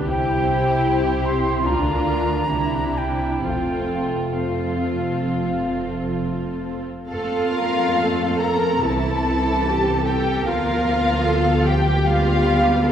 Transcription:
0.07 1.62 C2 medium
0.07 1.62 C3 soft
0.07 1.63 C4 medium
0.07 1.65 E4 soft
0.07 1.63 E4 medium
0.07 1.62 G4 medium
0.07 1.65 C5 medium
0.07 1.27 G5 medium
1.25 1.67 C6 medium
1.63 2.51 D2 medium
1.63 2.50 D3 medium
1.63 3.27 D4 soft
1.63 2.50 D4 medium
1.63 2.51 F4 medium
1.63 2.52 F4 soft
1.63 2.50 A#4 soft
1.63 2.99 A#5 medium
2.49 3.42 C2 soft
2.49 3.41 C3 soft
2.49 3.42 D4 soft
2.49 3.41 E4 soft
2.49 3.27 E4 soft
2.49 3.42 G4 soft
2.98 3.44 G5 medium
3.43 6.87 F1 soft
3.43 6.87 F2 soft
3.43 6.75 A3 soft
3.43 4.33 C4 soft
3.43 6.70 F4 soft
3.43 4.33 F4 soft
3.43 4.33 A4 soft
3.43 4.35 G5 medium
4.33 6.83 C4 soft
4.33 6.83 F4 soft
4.33 6.83 A4 soft
4.33 6.16 F5 soft
7.09 8.80 F2 medium
7.09 8.80 A3 medium
7.09 10.42 C4 medium
7.09 8.37 F4 medium
7.09 7.50 A4 medium
7.09 8.37 F5 medium
7.53 7.96 A#4 medium
7.97 8.84 A4 medium
8.40 8.84 A#4 medium
8.40 8.83 A#5 medium
8.82 10.43 C2 medium
8.82 10.42 E3 medium
8.82 9.65 E4 medium
8.82 10.06 A4 medium
8.82 10.06 A5 medium
9.66 10.06 G4 medium
10.06 10.46 G4 medium
10.06 10.45 A4 medium
10.06 10.47 G5 medium
10.44 12.91 D2 medium
10.44 12.03 F3 medium
10.44 12.03 A#3 medium
10.44 11.68 F4 medium
10.44 11.26 A#4 medium
10.44 11.65 F5 medium
11.27 11.67 A4 medium
11.67 12.87 G4 medium
11.67 12.07 G4 medium
11.67 12.08 G5 medium
12.06 12.91 G3 medium
12.06 12.91 B3 medium
12.06 12.91 F4 medium
12.06 12.91 F5 medium
12.88 12.91 A4 medium

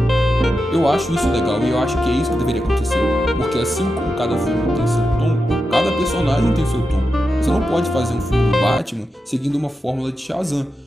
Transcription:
0.00 0.50 A#1 medium
0.09 0.40 C5 medium
0.40 0.52 G3 medium
0.40 0.52 C4 medium
0.40 0.52 F4 medium
0.40 0.52 A4 medium
0.40 0.49 A#4 medium
0.52 1.20 F1 medium
0.57 0.88 A4 medium
0.93 1.02 G4 medium
1.16 1.50 F4 medium
1.23 1.90 D2 medium
1.23 1.44 C4 medium
1.23 1.44 F4 medium
1.23 1.44 A#4 medium
1.23 1.44 D5 medium
1.49 1.60 D4 medium
1.61 1.86 D#4 medium
1.84 1.96 F4 medium
1.95 2.62 C#2 medium
1.95 2.50 F4 medium
2.29 2.65 F3 medium
2.29 2.65 A#3 soft
2.29 2.65 D#4 soft
2.29 2.65 F4 medium
2.65 3.19 C2 medium
2.69 2.79 G4 medium
2.91 3.22 C5 loud
3.00 3.54 F3 soft
3.00 3.54 A#3 soft
3.00 3.54 D#4 medium
3.00 3.55 G4 medium
3.23 3.35 C#2 medium
3.27 3.32 A#4 medium
3.35 4.03 D#2 medium
3.41 3.72 A4 medium
3.76 4.00 G4 medium
3.99 4.34 F4 medium
4.06 4.39 F2 medium
4.29 4.62 F3 medium
4.29 4.63 A#3 soft
4.29 4.44 D4 medium
4.29 4.63 D#4 medium
4.29 4.63 G4 medium
4.41 4.74 B1 medium
4.46 4.65 D#4 medium
4.64 4.76 D3 medium
4.64 4.76 G3 medium
4.64 4.77 C4 medium
4.64 4.77 F4 medium
4.69 4.78 F4 medium
4.78 5.11 A#1 medium
4.78 5.32 F4 medium
5.12 5.45 A#2 medium
5.49 6.02 D#2 medium
5.49 6.02 F3 soft
5.49 6.02 A#3 soft
5.49 6.02 D#4 soft
5.49 6.02 G4 medium
5.49 5.60 G4 medium
5.73 6.05 C5 medium
6.06 6.18 D2 medium
6.06 6.25 A#4 medium
6.19 6.73 A#1 medium
6.23 6.57 A4 medium
6.42 6.53 F3 medium
6.42 6.53 A#3 medium
6.42 6.54 D#4 medium
6.42 6.54 A#4 medium
6.58 6.77 G4 medium
6.77 6.89 B1 medium
6.90 7.57 C2 medium
7.13 7.29 D4 medium
7.27 7.49 D#4 medium
7.47 7.59 G3 medium
7.47 7.59 C4 medium
7.47 7.59 F4 medium
7.47 7.60 F4 medium
7.47 7.60 A4 medium
7.60 8.14 F2 medium
7.60 8.14 F4 medium
8.17 8.30 F2 medium
8.30 8.78 A#1 medium
8.30 8.52 G4 medium
8.53 8.78 C5 loud

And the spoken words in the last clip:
Eu acho isso legal e eu acho que é isso que deveria acontecer. Porque assim como cada filme tem seu tom, cada personagem tem seu tom. Você não pode fazer um filme do Batman seguindo uma fórmula de Shazam